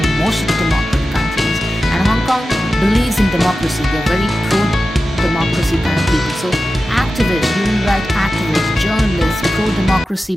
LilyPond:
<<
  \new Staff \with { instrumentName = "Clean electric guitar" } { \time 9/8 \key a \lydian \tempo 4. = 89 a'4 gis'8 cis''4 a'8 cis''4 b'8 | b'4 cis''8 a'4 b'8 fis'4 fis'8 | a'4 gis'8 cis''4 a'8 cis''4 b'8 | b'4 cis''8 a'4 b'8 fis'4 fis'8 |
a'4 gis'8 cis''4 a'8 cis''4 b'8 | }
  \new Staff \with { instrumentName = "Overdriven electric guitar" } { \time 9/8 \key a \lydian <a cis' e' a'>8 <cis' e' a'>8 <a cis' e' a'>8 <cis' e' a'>8 <a cis' e' a'>4 <a cis' e' a'>8 <cis' e' a'>8 <a cis' e' a'>8 | <a cis' fis' a'>8 <cis' fis' a'>8 <a cis' fis' a'>8 <cis' fis' a'>8 <a cis' fis' a'>4 <a cis' fis' a'>8 <cis' fis' a'>8 <a cis' fis' a'>8 | <a cis' e' a'>8 <cis' e' a'>8 <a cis' e' a'>8 <cis' e' a'>8 <a cis' e' a'>4 <a cis' e' a'>8 <cis' e' a'>8 <a cis' e' a'>8 | <b, fis a dis' a'>8 <a dis' a'>8 <fis a dis' a'>8 <a dis' a'>8 <b, fis a dis' a'>4 <fis a dis' a'>8 <a dis' a'>8 <b, fis a dis' a'>8 |
<a cis' e' a'>8 <cis' e' a'>8 <a cis' e' a'>8 <cis' e' a'>8 <a cis' e' a'>4 <a cis' e' a'>8 <cis' e' a'>8 <a cis' e' a'>8 | }
  \new Staff \with { instrumentName = "Fingered electric bass" } { \clef bass \time 9/8 \key a \lydian a,,8 a,,4. cis,8 a,,16 r16 a,,8 a,,8 e,8 | a,,8 r8 a,,8. a,,16 e,,16 r16 e,,16 r16 a,,16 r16 a,,8 r8 | a,,8 a,,4. cis,8 a,,16 r16 a,,8 a,,8 fis,8 | b,,8 r8 b,,8. b,,16 a,,16 r16 a,,16 r16 e,16 r16 b,,8 r8 |
a,,8 a,,4. cis,8 a,,16 r16 a,,8 a,,8 e,8 | }
  \new DrumStaff \with { instrumentName = "Drums" } \drummode { \time 9/8 <bd cymr>8 <cymr sn>8 <cymr sn>8 <bd cymr sn>8 <bd cymr>8 <bd cymr sn>8 <cymr sn>8 <cymr sn>8 <bd cymr sn>8 | <bd cymr>8 cymr8 <cymr sn>8 <bd cymr>8 <bd cymr>8 <bd cymr>8 <cymr sn>8 <cymr sn>8 <bd cymr>8 | <bd cymr>8 <cymr sn>8 <cymr sn>8 <bd cymr>8 <bd cymr>8 <bd cymr sn>8 tommh16 sn16 bd16 toml16 tomfh16 sn16 | <cymc bd cymr>8 <cymr sn>8 <cymr sn>8 <bd cymr>8 <bd cymr>8 <bd cymr>8 <cymr sn>8 cymr8 <bd cymr sn>8 |
<bd cymr>8 <cymr sn>8 <cymr sn>8 <bd cymr>8 <bd cymr>8 <bd cymr>8 <cymr sn>8 <cymr sn>8 <bd cymr>8 | }
>>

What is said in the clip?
in most of the democratic countries. And Hong Kong believes in democracy. They're very pro democracy kind of people. So activists, human rights activists, journalists, pro democracy